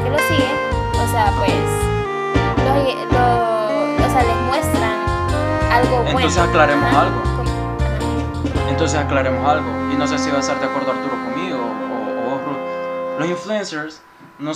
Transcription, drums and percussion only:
0.17 ride, tambourine
0.38 snare, ride, tambourine
0.71 kick, ride, tambourine
0.94 kick, ride, tambourine
1.11 ride
1.26 kick, ride, tambourine
1.38 snare, ride
1.48 snare, ride, tambourine
1.81 kick, ride, tambourine
2.35 kick, snare, crash
2.57 kick, snare
3.12 kick, snare
3.99 kick, snare, crash
4.20 kick, crash, tambourine
4.53 closed hi-hat, tambourine
4.74 snare, closed hi-hat, tambourine
5.07 kick, closed hi-hat, tambourine
5.28 kick, closed hi-hat, tambourine
5.60 kick, closed hi-hat, tambourine
5.73 snare
5.83 snare, closed hi-hat, tambourine
6.17 open hi-hat, tambourine
6.37 kick, closed hi-hat, tambourine
6.70 closed hi-hat, tambourine
6.92 snare, closed hi-hat, tambourine
7.25 kick, closed hi-hat, tambourine
7.46 kick, closed hi-hat, tambourine
7.79 kick, closed hi-hat, tambourine
7.91 snare
8.00 tambourine
8.18 snare
8.34 tambourine
8.44 snare
8.55 kick, snare, tambourine

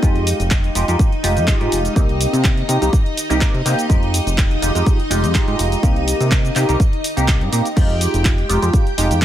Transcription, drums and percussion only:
0.03 kick, closed hi-hat, shaker
0.16 closed hi-hat
0.27 open hi-hat, shaker
0.40 closed hi-hat, shaker
0.51 kick, clap, closed hi-hat, shaker
0.64 closed hi-hat
0.75 open hi-hat, shaker
0.88 closed hi-hat, shaker
0.99 kick, closed hi-hat, shaker
1.12 closed hi-hat
1.24 open hi-hat, shaker
1.37 closed hi-hat, shaker
1.48 kick, clap, closed hi-hat, shaker
1.61 closed hi-hat
1.72 open hi-hat, shaker
1.85 closed hi-hat, shaker
1.96 kick, closed hi-hat, shaker
2.09 closed hi-hat
2.21 open hi-hat, shaker
2.34 closed hi-hat, shaker
2.44 kick, clap, closed hi-hat, shaker
2.58 closed hi-hat
2.69 open hi-hat, shaker
2.82 closed hi-hat, shaker
2.93 kick, closed hi-hat, shaker
3.06 closed hi-hat
3.17 open hi-hat, shaker
3.30 closed hi-hat, shaker
3.41 kick, clap, closed hi-hat, shaker
3.55 closed hi-hat
3.66 open hi-hat, shaker
3.79 closed hi-hat, shaker
3.90 kick, closed hi-hat, shaker
4.03 closed hi-hat
4.14 open hi-hat, shaker
4.27 closed hi-hat, shaker
4.38 kick, clap, closed hi-hat, shaker
4.51 closed hi-hat
4.62 open hi-hat, shaker
4.75 closed hi-hat, shaker
4.87 kick, closed hi-hat, shaker
5.00 closed hi-hat
5.11 open hi-hat, shaker
5.24 closed hi-hat, shaker
5.35 kick, clap, closed hi-hat, shaker
5.48 closed hi-hat
5.59 open hi-hat, shaker
5.72 closed hi-hat, shaker
5.83 kick, closed hi-hat, shaker
5.96 closed hi-hat
6.08 open hi-hat, shaker
6.21 closed hi-hat, shaker
6.31 kick, clap, closed hi-hat, shaker
6.45 closed hi-hat, shaker
6.56 clap, open hi-hat, shaker
6.69 closed hi-hat, shaker
6.80 kick, closed hi-hat, shaker
6.93 closed hi-hat
7.04 open hi-hat, shaker
7.17 closed hi-hat, shaker
7.28 kick, clap, closed hi-hat, shaker
7.41 closed hi-hat
7.53 open hi-hat, shaker
7.65 closed hi-hat, shaker
7.77 kick, closed hi-hat, crash, shaker
7.90 closed hi-hat
8.01 open hi-hat, shaker
8.14 closed hi-hat, shaker
8.25 kick, clap, closed hi-hat, shaker
8.38 closed hi-hat
8.50 open hi-hat, shaker
8.62 closed hi-hat, shaker
8.74 kick, closed hi-hat, shaker
8.87 closed hi-hat
8.98 open hi-hat, shaker
9.11 closed hi-hat, shaker
9.22 clap

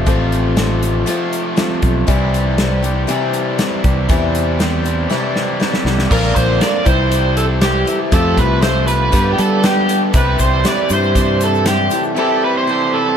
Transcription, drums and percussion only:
0.07 kick, closed hi-hat
0.32 closed hi-hat
0.57 snare, closed hi-hat
0.83 closed hi-hat
1.07 closed hi-hat
1.33 closed hi-hat
1.57 snare, closed hi-hat
1.82 kick, closed hi-hat
2.08 kick, closed hi-hat
2.34 closed hi-hat
2.58 snare, closed hi-hat
2.84 closed hi-hat
3.09 closed hi-hat
3.34 closed hi-hat
3.59 snare, closed hi-hat
3.84 kick, closed hi-hat
4.10 kick, closed hi-hat
4.35 closed hi-hat
4.60 snare, closed hi-hat
4.86 closed hi-hat
5.11 snare
5.36 snare
5.61 snare
5.74 snare
5.86 snare
5.99 snare
6.11 kick, crash
6.36 kick, closed hi-hat
6.61 snare, closed hi-hat
6.86 kick, closed hi-hat
7.12 closed hi-hat
7.37 closed hi-hat
7.62 snare, closed hi-hat
7.87 closed hi-hat
8.12 kick, closed hi-hat
8.37 kick, closed hi-hat
8.62 snare, closed hi-hat
8.88 closed hi-hat
9.13 kick, closed hi-hat
9.38 closed hi-hat
9.64 snare, closed hi-hat
9.89 closed hi-hat
10.14 kick, closed hi-hat, shaker
10.39 kick, closed hi-hat, shaker
10.65 snare, closed hi-hat, shaker
10.90 closed hi-hat, shaker
11.03 shaker
11.15 kick, closed hi-hat, shaker
11.41 closed hi-hat, shaker
11.54 shaker
11.66 snare, closed hi-hat, shaker
11.90 closed hi-hat, shaker
12.03 shaker

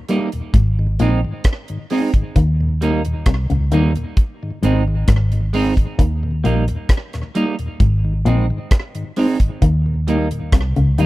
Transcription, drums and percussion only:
0.09 closed hi-hat
0.32 closed hi-hat
0.54 kick, closed hi-hat
0.99 closed hi-hat
1.44 kick, cross-stick, closed hi-hat
1.68 closed hi-hat
1.90 open hi-hat
2.14 kick, closed hi-hat
2.36 kick, closed hi-hat
2.82 closed hi-hat
3.05 closed hi-hat
3.26 kick, cross-stick, closed hi-hat
3.50 closed hi-hat
3.72 closed hi-hat
3.95 closed hi-hat
4.17 kick, closed hi-hat
4.63 closed hi-hat
5.08 kick, cross-stick, closed hi-hat
5.32 closed hi-hat
5.54 open hi-hat
5.77 kick, closed hi-hat
5.99 kick, closed hi-hat
6.45 closed hi-hat
6.68 closed hi-hat
6.89 kick, cross-stick, closed hi-hat
7.13 cross-stick, closed hi-hat
7.35 closed hi-hat
7.59 closed hi-hat
7.80 kick, closed hi-hat
8.26 closed hi-hat
8.71 kick, cross-stick, closed hi-hat
8.95 closed hi-hat
9.16 open hi-hat
9.40 kick, closed hi-hat
9.62 kick, closed hi-hat
10.08 closed hi-hat
10.31 closed hi-hat
10.52 kick, cross-stick, closed hi-hat
10.76 closed hi-hat
10.98 closed hi-hat

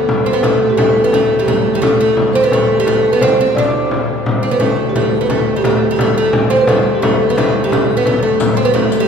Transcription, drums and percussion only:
0.09 frame drum
0.43 frame drum
0.78 frame drum
1.13 frame drum
1.48 frame drum
1.83 frame drum
2.17 frame drum
2.52 frame drum
2.87 frame drum
3.21 frame drum
3.39 frame drum
3.57 frame drum
3.74 frame drum
3.91 frame drum
4.10 frame drum
4.26 frame drum
4.61 frame drum
4.96 frame drum
5.30 frame drum
5.64 frame drum
5.99 frame drum
6.33 frame drum
6.67 frame drum
7.03 frame drum
7.38 frame drum
7.72 frame drum
8.06 frame drum
8.40 riq, frame drum
8.57 riq
8.75 frame drum
8.92 riq

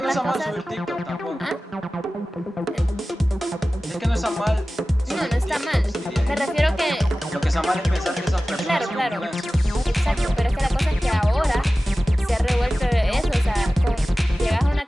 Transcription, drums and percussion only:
0.35 high bongo
0.88 high bongo
1.51 high bongo
2.04 high bongo
2.67 high bongo
2.78 kick, snare, closed hi-hat
2.88 closed hi-hat
2.99 open hi-hat, high bongo
3.10 snare, closed hi-hat
3.20 kick, closed hi-hat
3.31 closed hi-hat
3.41 snare, open hi-hat
3.52 closed hi-hat
3.62 kick, snare, closed hi-hat, high bongo
3.73 closed hi-hat
3.83 open hi-hat
3.94 closed hi-hat
4.05 kick, closed hi-hat
4.15 closed hi-hat, high bongo
4.26 snare, open hi-hat
4.36 closed hi-hat
4.47 kick, snare, closed hi-hat
4.57 closed hi-hat
4.68 open hi-hat
4.79 closed hi-hat, high bongo
4.89 kick, closed hi-hat
5.00 closed hi-hat
5.10 snare, open hi-hat
5.21 closed hi-hat
5.31 kick, snare, closed hi-hat, high bongo
5.42 closed hi-hat
5.52 open hi-hat
5.63 snare
5.74 kick, closed hi-hat
5.84 closed hi-hat
5.95 snare, open hi-hat, high bongo
6.05 closed hi-hat
6.16 kick, snare, closed hi-hat
6.26 closed hi-hat
6.37 snare, open hi-hat
6.48 closed hi-hat, high bongo
6.58 kick, snare, closed hi-hat
6.69 closed hi-hat
6.79 snare, open hi-hat
6.90 closed hi-hat
7.00 kick, snare, closed hi-hat
7.11 closed hi-hat, high bongo
7.22 snare, open hi-hat
7.32 closed hi-hat
7.43 kick, snare, closed hi-hat
7.53 closed hi-hat
7.64 snare, open hi-hat, high bongo
7.74 closed hi-hat
7.85 kick, snare, closed hi-hat
7.95 snare, closed hi-hat
8.06 snare, open hi-hat
8.17 snare, closed hi-hat
8.27 kick, snare, closed hi-hat, high bongo
8.38 snare, closed hi-hat
8.48 snare, open hi-hat
8.59 snare, closed hi-hat
9.33 closed hi-hat
9.38 closed hi-hat
9.43 closed hi-hat
9.49 closed hi-hat
9.54 kick, closed hi-hat, crash
9.75 open hi-hat, high bongo
9.86 closed hi-hat
9.96 kick, clap, closed hi-hat
10.17 open hi-hat
10.28 closed hi-hat
10.38 kick, closed hi-hat, high bongo
10.49 closed hi-hat
10.60 open hi-hat
10.70 closed hi-hat
10.81 kick, clap, closed hi-hat
10.91 high bongo
11.02 open hi-hat
11.12 closed hi-hat
11.23 kick, closed hi-hat
11.44 open hi-hat
11.55 high bongo
11.65 kick, clap, closed hi-hat
11.76 open hi-hat
11.86 open hi-hat
11.97 closed hi-hat
12.07 kick, closed hi-hat, high bongo
12.18 closed hi-hat
12.29 open hi-hat
12.39 closed hi-hat
12.50 kick, clap, closed hi-hat
12.71 open hi-hat, high bongo
12.81 closed hi-hat
12.92 kick, closed hi-hat
13.13 open hi-hat
13.24 closed hi-hat, high bongo
13.34 kick, clap, closed hi-hat
13.55 open hi-hat
13.66 closed hi-hat
13.76 kick, closed hi-hat
13.87 closed hi-hat, high bongo
13.98 open hi-hat
14.08 closed hi-hat
14.19 kick, clap, closed hi-hat
14.40 open hi-hat, high bongo
14.50 closed hi-hat
14.61 kick, closed hi-hat

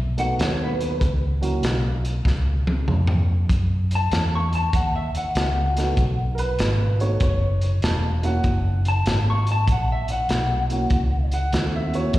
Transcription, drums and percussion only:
0.18 closed hi-hat
0.39 snare, closed hi-hat
0.81 closed hi-hat
1.01 kick, closed hi-hat
1.43 closed hi-hat
1.63 snare, closed hi-hat
2.05 closed hi-hat
2.25 kick, snare
2.67 high tom
2.88 mid tom
3.07 mid tom
3.49 kick, closed hi-hat
3.91 closed hi-hat
4.11 snare, closed hi-hat
4.53 closed hi-hat
4.73 kick, closed hi-hat
5.15 closed hi-hat
5.35 snare, closed hi-hat
5.77 snare, closed hi-hat
5.97 kick, closed hi-hat
6.38 closed hi-hat
6.59 snare, closed hi-hat
7.00 closed hi-hat
7.20 kick, closed hi-hat
7.61 closed hi-hat
7.82 snare, closed hi-hat
8.23 closed hi-hat
8.44 kick, closed hi-hat
8.85 closed hi-hat
9.06 snare, closed hi-hat
9.47 closed hi-hat
9.68 kick, closed hi-hat
10.08 closed hi-hat
10.29 snare, closed hi-hat
10.70 closed hi-hat
10.90 kick, closed hi-hat
11.32 closed hi-hat
11.52 snare, closed hi-hat
11.94 closed hi-hat
12.13 kick, closed hi-hat

